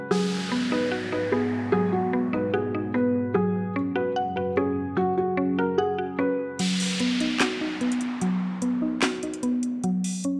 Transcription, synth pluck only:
Already playing: C#4 F#4 F#5
0.11 F#3
0.52 B3
0.72 D#4
0.92 F#4
1.12 D#4
1.32 B3
1.73 F#3
2.13 B3
2.33 D#4
2.54 F#4
2.75 D#4
2.94 B3
3.35 F#3
3.76 C#4
3.96 F#4
4.16 F#5
4.37 F#4
4.57 C#4
4.97 F#3
5.37 C#4
5.59 F#4
5.78 F#5
5.98 F#4
6.19 C#4
6.60 F#3
7.00 B3
7.21 D#4
7.40 F#4
7.61 D#4
7.81 B3
8.22 F#3
8.62 B3
8.82 D#4
9.02 F#4
9.23 D#4
9.43 B3
9.84 F#3
10.25 C#4

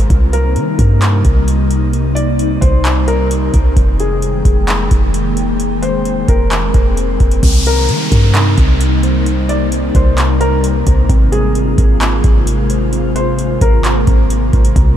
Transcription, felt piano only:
0.33 A#4
2.15 D5
2.61 C5
3.08 A#4
4.00 G#4
5.82 C5
6.29 A#4
7.67 A#4
9.49 D5
9.96 C5
10.40 A#4
11.32 G#4
13.16 C5
13.62 A#4

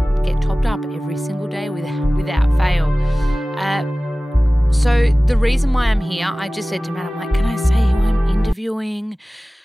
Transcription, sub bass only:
0.05 D1
0.57 D1
2.03 D1
2.36 A1
2.69 D1
3.20 D1
4.34 A1
5.33 E1
5.84 E1
7.31 E1
7.64 B1
7.97 E1
8.48 E1

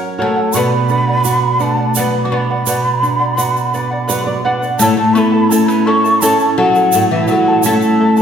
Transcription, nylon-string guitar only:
Already playing: F#3 C#4
0.19 F#4
0.54 B2
0.89 D4
1.25 F#4
1.60 D4
1.97 F#3
2.32 D4
2.67 B2
3.03 D4
3.38 F#4
3.74 D4
4.09 F#3 B4
4.27 D5
4.45 D4 F#5
4.80 A2
5.51 C#4 E4 A4
6.22 C#4 E4 A4
6.94 A2
7.64 C#4 E4 A4

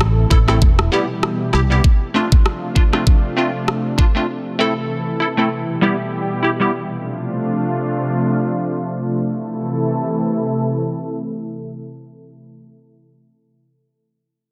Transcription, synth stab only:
0.30 E4 A4
0.48 A3 C4 E4 A4
0.92 G3 B3 E4 G4
1.53 E4 G4
1.70 G3 B3 E4 G4
2.14 A3 C4 D4 F4
2.75 D4 F4
2.93 A3 C4 D4 F4
3.37 A3 C4 D4 F4
3.98 D4 F4
4.15 A3 C4 D4 F4
4.59 A3 C4 E4 A4
5.20 E4 A4
5.37 A3 C4 E4 A4
5.81 G3 B3 E4 G4
6.43 E4 G4
6.60 G3 B3 E4 G4

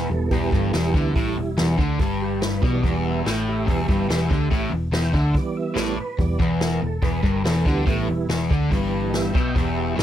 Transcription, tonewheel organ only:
0.09 E3 G3 B3 A4
0.30 E3 G3 B3 G4
0.53 A4
0.74 G4
0.93 E3 G3 B3 E4
2.22 G4
2.41 B4
2.61 E3 G3 B3 D5
3.05 E5
3.27 G5
3.48 G4 E5
3.70 E3 G3 B3
4.94 G5
5.15 E5
5.36 E3 G3 B3 D5
5.57 E5
5.79 D5
6.00 B4
6.19 E3 G3 B3 D5
6.42 B4
6.65 A#4
6.86 A4
7.04 B4
7.26 A#4
7.45 A4
7.67 E3 G3 B3 G4
7.89 A4
8.10 E4
8.72 E3 G3 B3
9.09 D#5
9.14 G4 E5
9.33 E5 G5
9.55 G4 E5

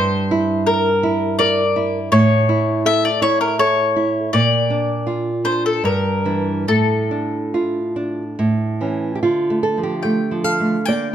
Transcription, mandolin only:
Already playing: C5
0.66 A#4
1.39 D5
2.12 C#5
2.86 E5
3.05 D5
3.22 C#5
3.41 A#4
3.59 C#5
4.33 D5
5.45 C5
5.66 A4
5.85 A#4
6.68 A4
10.03 G5
10.44 F5
10.86 G5

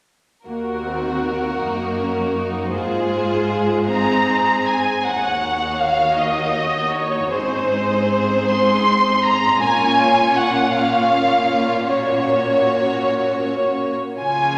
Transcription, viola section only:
0.47 A#3 F#4
0.86 C4
1.24 A#3
1.62 D#4
1.98 C#4
2.36 D#4
2.73 G#3 F4
3.87 C4 D#4
5.05 A#3 D#4
7.32 C4
9.60 A#3 C#4
10.72 A#3 C#4
11.87 A#3 C#4
14.19 F3 C#4

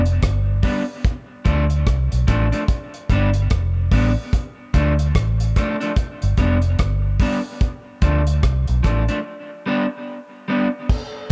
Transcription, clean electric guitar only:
0.63 G3 B3 D4
1.45 F3 A3 D4
2.27 F3 A3 D4
2.52 F3 A3 D4
3.10 G3 B3 D4
3.92 G3 B3 D4
4.74 F3 A3 D4
5.56 F3 A3 D4
5.80 F3 A3 D4
6.38 G3 B3 D4
7.20 G3 B3 D4
8.02 F3 A3 D4
8.83 F3 A3 D4
9.09 F3 A3 D4
9.66 G3 B3 D4
10.48 G3 B3 D4

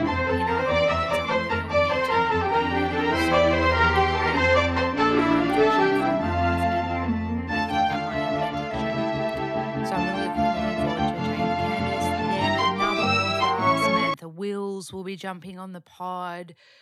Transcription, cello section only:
0.08 C4
1.29 A3
1.90 C4
2.51 D4
3.12 E4
3.73 G4
4.35 C4
4.96 D4
6.22 A3
6.86 C4
7.07 A3
7.28 A#3
7.39 C4
7.49 D3
7.70 D3
7.91 D3
8.11 D3
8.31 D3
8.52 D3
8.72 C#3
8.93 C#3
9.13 C#3
9.34 C#3
9.54 C#3
9.74 C#3
9.95 D3
10.15 D3
10.36 D3
10.56 D3
10.76 D3
10.96 D3
11.17 F2
11.37 F2
11.58 F2
11.78 F2
11.99 F2
12.19 F2
12.40 G2
13.01 G2
13.61 A2

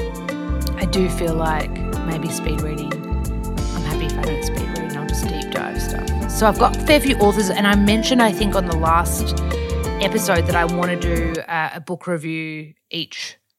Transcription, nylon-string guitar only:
0.31 D4
0.96 F4
1.96 D4
2.29 E4
3.94 F4
4.26 A#4
4.59 A4
5.26 G4
5.58 F4
6.57 F4
6.90 A#4
7.23 A4
7.90 E4
8.23 F4
9.20 F4
9.53 A#4
9.86 A4
10.52 G4
10.85 F4

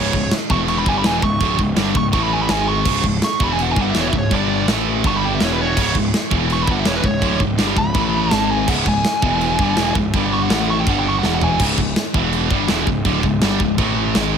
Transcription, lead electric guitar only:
Already playing: C#5
0.51 C#6
0.69 C#6
0.78 B5
0.88 G#5
0.97 B5
1.06 G#5
1.24 C#6
1.97 C#6
2.14 C#6
2.23 B5
2.33 G#5
2.42 B5
2.51 G#5
2.68 C#6
3.25 C#6
3.44 B5
3.53 G#5
3.62 F#5
3.71 G#5
3.81 F#5
3.90 E5
4.00 C#5
4.09 E5
4.18 C#5
4.35 D5
5.07 C#6
5.17 B5
5.25 G5
5.35 E5
5.45 C#5
5.53 B4
5.61 C#5
6.53 C#6
6.63 B5
6.71 F#5
6.79 E5
6.88 C#5
6.95 B4
7.06 C#5
7.78 B5
8.32 A5
8.51 G#5
8.69 F#5
8.88 G#5
10.33 C#6
10.42 F#5
10.53 F#5
10.62 F#5
10.70 C#6
10.80 G5
10.89 F#5
10.99 G5
11.09 C#6
11.19 F#5
11.25 F#5
11.35 F#5
11.44 G#5

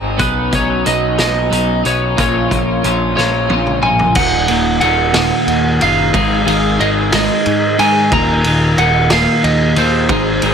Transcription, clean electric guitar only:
Already playing: D#3 G#3 C4 D#4
0.17 B2 F#3 B3 C#4 D#4
0.51 B3 C#4 D#4
0.84 F#3 B3 C#4 D#4
1.18 B3 C#4 D#4
1.50 F#3 B3 C#4 D#4
1.84 B3 C#4 D#4
2.16 A#2 F3 A#3 C#4 F4
2.48 A#3 C#4 F4
2.82 F3 A#3 C#4 F4
3.15 A#3 C#4 F4
3.48 F3 A#3 C#4 F4
3.82 A#3 C#4 F4
4.15 D#2 A#2 D#3
4.48 D#2 A#2 D#3
4.81 D#2 A#2 D#3
5.13 D#2 A#2 D#3
5.81 D#2 A#2 D#3
6.13 G#2 D#3 G#3
6.45 G#2 D#3 G#3
6.78 G#2 D#3 G#3
7.12 G#2 D#3 G#3
7.78 G#2 D#3 G#3
8.11 D#2 A#2 D#3
8.45 D#2 A#2 D#3
8.78 D#2 A#2 D#3
9.11 D#2 A#2 D#3
9.77 D#2 A#2 D#3
10.09 G#2 D#3 G#3
10.42 G#2 D#3 G#3

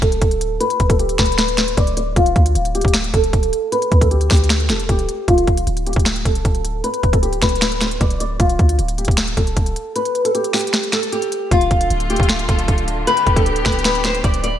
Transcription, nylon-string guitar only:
0.02 A4
0.60 B4
0.90 A4
0.99 G4
1.19 B4
1.38 B4
1.58 C5
1.77 D5
1.97 D5
2.17 F4
2.75 G4
3.14 A4
3.72 B4
4.01 A4
4.11 G4
4.31 G4
4.70 A4
4.89 G4
5.28 F4
5.87 G4
6.25 A4
6.84 B4
7.13 A4
7.23 G4
7.42 B4
7.62 B4
7.82 C5
8.01 D5
8.20 D5
8.40 F4
8.98 G4
9.37 A4
9.96 B4
10.25 A4
10.35 G4
10.54 G4
10.93 A4
11.12 G4
11.51 F4
12.10 G4
12.49 A4
13.07 B4
13.36 A4
13.46 G4
13.66 B4
13.85 B4
14.05 C5
14.24 D5
14.44 D5

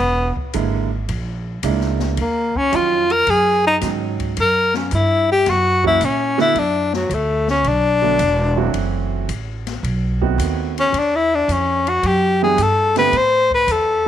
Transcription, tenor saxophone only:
Already playing: B3
2.21 A#3
2.57 C#4
2.75 F4
3.12 A#4
3.30 G#4
3.67 D#4
4.40 A#4
4.76 C#4
4.95 E4
5.32 G4
5.50 F#4
5.87 E4
6.05 C#4
6.41 E4
6.59 D4
6.95 F#3
7.14 A3
7.50 C#4
7.68 D4
10.80 C#4
10.98 D4
11.16 E4
11.35 D4
11.52 C#4
11.89 F#4
12.07 G4
12.44 G#4
12.62 A4
12.98 B4
13.17 C5
13.54 B4
13.72 A4

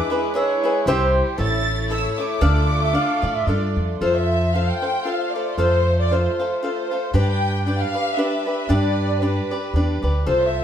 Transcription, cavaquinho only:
Already playing: D4 G#4 B4
0.10 G#4 B4 E5
0.34 D4 G#4 B4 E5
0.64 G#4 B4 E5
0.87 E4 G4 C5 E5
1.38 E4 A4 C#5 E5
1.90 E4 A4 C#5 E5
2.18 A4 C#5 E5
2.41 D4 A4 D5 F5
2.93 D4 A4 D5 F5
3.22 A4 D5 F5
3.47 D4 A4 D5 F5
4.01 F4 A4 C5
4.54 F4 A4 C5 F5
4.82 A4 C5 F5
5.05 F4 A4 C5 F5
5.35 A4 C5 F5
5.58 F4 A4 C5 F5
6.11 F4 A4 C5 F5
6.40 A4 C5 F5
6.63 F4 A4 C5 F5
6.91 A4 C5 F5
7.14 D4 G4 B4 D5
7.66 D4 G4 B4 D5
7.94 G4 B4 D5
8.17 D4 G4 B4 D5
8.46 G4 B4 D5
8.69 D4 G4 B4 D5
9.22 D4 G4 B4 D5
9.51 G4 B4 D5
9.76 D4 G4 B4 D5
10.02 G4 B4 D5
10.26 F4 A4 C5

